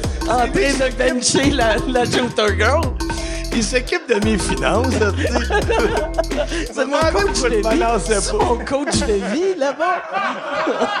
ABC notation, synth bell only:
X:1
M:4/4
L:1/8
Q:"Swing 16ths" 1/4=172
K:Flyd
V:1 name="Synth bell"
z E e z4 z | E G E4 z2 | z E e z4 z | E G E4 z2 |
z E e z4 z | E G E3 B e z | E z2 E z4 |]